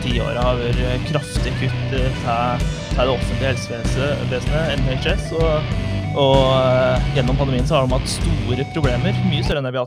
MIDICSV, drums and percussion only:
0, 0, Header, 1, 2, 480
1, 0, Start_track
1, 0, Key_signature, 2, "minor"
1, 0, Tempo, 623701
1, 78, Time_signature, 4, 2, 24, 8
1, 7325, End_track
2, 0, Start_track
2, 0, Title_t, "Drums"
2, 81, Note_on_c, 9, 36, 109
2, 81, Note_on_c, 9, 46, 61
2, 158, Note_off_c, 9, 36, 0
2, 158, Note_off_c, 9, 46, 0
2, 322, Note_on_c, 9, 36, 109
2, 399, Note_off_c, 9, 36, 0
2, 563, Note_on_c, 9, 36, 109
2, 568, Note_on_c, 9, 46, 62
2, 640, Note_off_c, 9, 36, 0
2, 645, Note_off_c, 9, 46, 0
2, 1043, Note_on_c, 9, 36, 117
2, 1044, Note_on_c, 9, 46, 68
2, 1053, Note_on_c, 9, 38, 122
2, 1120, Note_off_c, 9, 36, 0
2, 1121, Note_off_c, 9, 46, 0
2, 1130, Note_off_c, 9, 38, 0
2, 1523, Note_on_c, 9, 36, 107
2, 1529, Note_on_c, 9, 46, 65
2, 1600, Note_off_c, 9, 36, 0
2, 1606, Note_off_c, 9, 46, 0
2, 1649, Note_on_c, 9, 38, 34
2, 1726, Note_off_c, 9, 38, 0
2, 2000, Note_on_c, 9, 49, 108
2, 2002, Note_on_c, 9, 36, 108
2, 2077, Note_off_c, 9, 49, 0
2, 2079, Note_off_c, 9, 36, 0
2, 2241, Note_on_c, 9, 36, 110
2, 2318, Note_off_c, 9, 36, 0
2, 2481, Note_on_c, 9, 36, 104
2, 2482, Note_on_c, 9, 46, 69
2, 2558, Note_off_c, 9, 36, 0
2, 2559, Note_off_c, 9, 46, 0
2, 2956, Note_on_c, 9, 46, 73
2, 2961, Note_on_c, 9, 36, 118
2, 2965, Note_on_c, 9, 38, 122
2, 3033, Note_off_c, 9, 46, 0
2, 3038, Note_off_c, 9, 36, 0
2, 3042, Note_off_c, 9, 38, 0
2, 3432, Note_on_c, 9, 46, 67
2, 3438, Note_on_c, 9, 36, 103
2, 3509, Note_off_c, 9, 46, 0
2, 3515, Note_off_c, 9, 36, 0
2, 3566, Note_on_c, 9, 38, 34
2, 3643, Note_off_c, 9, 38, 0
2, 3678, Note_on_c, 9, 36, 114
2, 3755, Note_off_c, 9, 36, 0
2, 3916, Note_on_c, 9, 46, 57
2, 3919, Note_on_c, 9, 36, 111
2, 3993, Note_off_c, 9, 46, 0
2, 3996, Note_off_c, 9, 36, 0
2, 4160, Note_on_c, 9, 36, 105
2, 4237, Note_off_c, 9, 36, 0
2, 4400, Note_on_c, 9, 36, 109
2, 4402, Note_on_c, 9, 46, 58
2, 4477, Note_off_c, 9, 36, 0
2, 4479, Note_off_c, 9, 46, 0
2, 4875, Note_on_c, 9, 46, 65
2, 4878, Note_on_c, 9, 36, 114
2, 4885, Note_on_c, 9, 38, 124
2, 4952, Note_off_c, 9, 46, 0
2, 4955, Note_off_c, 9, 36, 0
2, 4962, Note_off_c, 9, 38, 0
2, 5360, Note_on_c, 9, 36, 110
2, 5363, Note_on_c, 9, 46, 66
2, 5437, Note_off_c, 9, 36, 0
2, 5440, Note_off_c, 9, 46, 0
2, 5495, Note_on_c, 9, 38, 36
2, 5572, Note_off_c, 9, 38, 0
2, 5601, Note_on_c, 9, 36, 112
2, 5678, Note_off_c, 9, 36, 0
2, 5841, Note_on_c, 9, 36, 102
2, 5841, Note_on_c, 9, 46, 67
2, 5918, Note_off_c, 9, 36, 0
2, 5918, Note_off_c, 9, 46, 0
2, 6081, Note_on_c, 9, 36, 111
2, 6158, Note_off_c, 9, 36, 0
2, 6315, Note_on_c, 9, 46, 68
2, 6320, Note_on_c, 9, 36, 110
2, 6392, Note_off_c, 9, 46, 0
2, 6397, Note_off_c, 9, 36, 0
2, 6799, Note_on_c, 9, 46, 74
2, 6802, Note_on_c, 9, 36, 120
2, 6808, Note_on_c, 9, 38, 120
2, 6876, Note_off_c, 9, 46, 0
2, 6879, Note_off_c, 9, 36, 0
2, 6885, Note_off_c, 9, 38, 0
2, 7280, Note_on_c, 9, 46, 65
2, 7281, Note_on_c, 9, 36, 107
2, 7325, Note_off_c, 9, 36, 0
2, 7325, Note_off_c, 9, 46, 0
2, 7325, End_track
0, 0, End_of_file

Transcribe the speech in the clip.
ti åra har vært kraftige kraftig kutt eh, til til det offentlige helsevesenet, NHS. Og, og eh, gjennom pandemien så har de hatt store problemer, mye større enn vi har